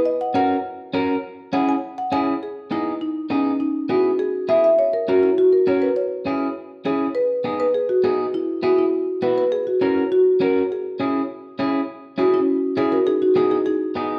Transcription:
<<
  \new Staff \with { instrumentName = "Marimba" } { \time 4/4 \key cis \dorian \tempo 4 = 203 dis''8 fis''8 fis''2. | r4 fis''8 gis''4 fis''8 gis''4 | gis'4 e'4 dis'4 cis'4 | dis'4 fis'4 gis'4 e''8 e''8 |
cis''8 ais'8 fis'8 e'8 fis'8 ais'8 cis''8 b'8 | cis''4. r4. gis'4 | b'4. b'8 gis'8 fis'8 gis'4 | e'4 fis'8 e'4. b'8 b'8 |
gis'8 fis'8 e'4 fis'4 ais'4 | gis'2. r4 | r4 <cis' fis'>8 <cis' e'>4. <e' gis'>8 <fis' ais'>8 | <dis' gis'>8 <dis' fis'>8 <dis' gis'>8 <e' gis'>8 <dis' gis'>4. r8 | }
  \new Staff \with { instrumentName = "Clean electric guitar" } { \time 4/4 \key cis \dorian r4 <cis' fis' ais'>8 r4. <cis' fis' ais'>8 r8 | r4 <cis' e' gis'>8 r4. <cis' e' gis'>8 r8 | r4 <b dis' gis'>8 r4. <b dis' gis'>8 r8 | r4 <b e' gis'>8 r4. <b e' gis'>8 r8 |
r4 <cis' fis' ais'>8 r4. <cis' fis' ais'>8 r8 | r4 <cis' e' gis'>8 r4. <cis' e' gis'>8 r8 | r4 <b dis' gis'>8 r4. <b dis' gis'>8 r8 | r4 <b e' gis'>8 r4. <b e' fis'>8 r8 |
r4 <cis' fis' ais'>8 r4. <cis' fis' ais'>8 r8 | r4 <cis' e' gis'>8 r4. <cis' e' gis'>8 r8 | r4 <cis' e' gis'>8 r4. <cis' e' gis'>8 r8 | r4 <b dis' gis'>8 r4. <b dis' gis'>8 r8 | }
>>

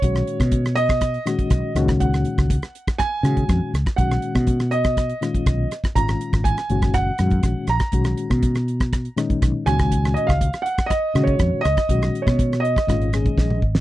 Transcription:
<<
  \new Staff \with { instrumentName = "Grand piano" } { \time 4/4 \key b \lydian \tempo 4 = 121 cis''4. dis''2 r8 | fis''2 gis''4. r8 | fis''4. dis''2 r8 | ais''4 gis''4 fis''4. ais''8~ |
ais''2~ ais''8 r4 gis''8~ | gis''8 dis''16 eis''8. fis''8 dis''8. cis''8. dis''8~ | dis''8. cis''8. dis''2 r8 | }
  \new Staff \with { instrumentName = "Reed electric piano" } { \clef bass \time 4/4 \key b \lydian <ais, dis gis cis' fis'>4~ <ais, dis gis cis' fis'>16 r4 r16 <ais, dis gis cis' fis'>4 <ais, dis gis cis' fis'>8~ | <ais, dis gis cis' fis'>4 r4. <ais, dis gis cis' fis'>4 r8 | <ais, dis gis cis' fis'>4~ <ais, dis gis cis' fis'>16 r4 r16 <ais, dis gis cis' eis'>4 r8 | <ais, dis gis cis' eis'>4~ <ais, dis gis cis' eis'>16 r16 <ais, dis gis cis' fis'>4 <ais, dis gis cis' fis'>4 r8 |
<ais, dis gis cis' fis'>4~ <ais, dis gis cis' fis'>16 r4 r16 <ais, dis gis cis' dis'>4 <ais, dis gis cis' fis'>8~ | <ais, dis gis cis' fis'>4 r4. <ais, dis gis cis' fis'>4 r8 | <ais, dis gis cis' fis'>4~ <ais, dis gis cis' fis'>16 r8. <ais, dis gis cis' eis'>8 <ais, dis gis cis' gis'>4 r8 | }
  \new Staff \with { instrumentName = "Fretless electric bass" } { \clef bass \time 4/4 \key b \lydian b,,8 r16 b,2 r16 b,,16 r16 cis,8~ | cis,8. cis,8 r4 r16 cis8 eis,16 r16 cis,16 r16 | b,,8 r16 b,2 r16 b,,8 r8 | gis,,8 r16 gis,,8 r16 fis,,4 fis,8 ais,,16 r16 ais,,16 r16 |
b,,8 r16 b,2 r16 b,,16 r16 cis,8~ | cis,8. cis,8 r4 r16 cis8 eis,16 r16 cis,16 r16 | b,,8 r16 b,4~ b,16 gis,,4 ais,,8 gis,,8 | }
  \new DrumStaff \with { instrumentName = "Drums" } \drummode { \time 4/4 <hh bd>16 <hh ss>16 hh16 <hh bd ss>16 <hh bd>16 <hh ss>16 hh16 <hh bd ss>16 <hh bd ss>16 hh16 <hh ss>16 <hh bd>16 <hh bd ss>8 <hh ss>16 <hh bd ss>16 | <hh bd>16 <hh ss>16 hh16 <hh bd ss>16 <hh bd>16 <hh ss>16 hh16 <hh bd ss>16 <hh bd ss>8 <hh ss>16 <hh bd>16 <hh bd ss>8 <hh ss>16 <hh bd ss>16 | <hh bd>16 <hh ss>16 hh16 <hh bd ss>16 <hh bd>16 <hh ss>16 hh16 <hh bd ss>16 <hh bd ss>16 hh16 <hh ss>16 <hh bd>16 <hh bd ss>8 <hh ss>16 <hh bd ss>16 | <hh bd>16 <hh ss>16 hh16 <hh bd ss>16 <hh bd>16 <hh ss>16 hh16 <hh bd ss>16 <hh bd ss>8 <hh ss>16 <hh bd>16 <hh bd ss>8 <hh ss>16 <hh bd ss>16 |
<hh bd>16 <hh ss>16 hh16 <hh bd ss>16 <hh bd>16 <hh ss>16 hh16 <hh bd ss>16 <hh bd ss>16 hh16 <hh ss>16 <hh bd>16 <hh bd ss>8 <hh ss>16 <hh bd ss>16 | <hh bd>16 <hh ss>16 hh16 <hh bd ss>16 <hh bd>16 <hh ss>16 hh16 <hh bd ss>16 <hh bd ss>8 <hh ss>16 <hh bd>16 <hh bd ss>8 <hh ss>16 <hh bd ss>16 | <hh bd>16 <hh ss>16 hh16 <hh bd ss>16 <hh bd>16 <hh ss>16 hh16 <hh bd ss>16 <hh bd ss>16 hh16 <hh ss>16 <hh bd>16 <bd sn>16 toml16 bd16 sn16 | }
>>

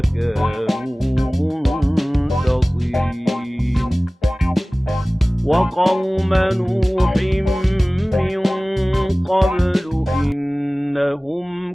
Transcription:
<<
  \new Staff \with { instrumentName = "Clean electric guitar" } { \time 4/4 \key f \mixolydian \tempo 4 = 93 r8 <a ees' g' c''>16 r16 <a ees' g' c''>16 r8 <a ees' g' c''>16 r8 <a ees' g' c''>16 r8. <a ees' g' c''>16 r16 | r8 <a ees' g' c''>16 r16 <a ees' g' c''>16 r8 <a ees' g' c''>16 r8 <a ees' g' c''>16 <a ees' g' c''>16 r8 <a ees' g' c''>16 r16 | r8 <bes d' aes' c''>16 r16 <bes d' aes' c''>16 r8 <bes d' aes' c''>16 r8. <bes d' aes' c''>16 r8 <bes d' aes' c''>16 r16 | r8 <a ees' g' c''>16 r16 <a ees' g' c''>16 r8 <a ees' g' c''>16 r8 <a ees' g' c''>16 r8. <a ees' g' c''>16 r16 | }
  \new Staff \with { instrumentName = "Fingered electric bass" } { \clef bass \time 4/4 \key f \mixolydian f,,8 f,,16 r8. c,8 f,16 r8 f,16 r16 f,,16 f,,16 g,,16 | f,,8 f,,16 r8. c,8 f,16 r8 f,16 r16 c,16 g,,16 a,,16 | bes,,8 bes,,16 r8. f,8 bes,16 bes,16 r16 bes,,16 c,16 d,16 r16 bes,,16 | f,,8 f,,16 r8. c,8 f,16 r8 f,16 r16 c,16 f,,16 g,,16 | }
  \new DrumStaff \with { instrumentName = "Drums" } \drummode { \time 4/4 <hh bd>16 hh16 hh16 hh16 <hh sn>16 hh16 <hh sn>16 <hh bd>16 hh16 hh16 <hh bd sn>16 <hh bd>16 <hh sn>16 <hh bd>16 hho16 <hh bd sn>16 | <hh bd>16 <hh sn>16 hh16 hh16 <hh sn>16 hh16 hho16 <hh bd sn>16 hh16 hh16 <hh bd>16 <hh bd>16 <hh sn>16 hh16 hho16 hh16 | <hh bd>16 hh16 hh16 hh16 <hh sn>16 hh16 <hh sn>16 <hh bd>16 hh16 hh16 <hh bd sn>16 <hh bd>16 <hh sn>16 <hh bd>16 <hho bd>16 <hh bd sn>16 | <hh bd>16 sn16 hh16 hh16 <hh sn>8 hh16 <hh bd sn>16 hh16 hh16 <hh bd>16 <hh bd>16 <hh sn>16 hh16 hho16 hh16 | }
>>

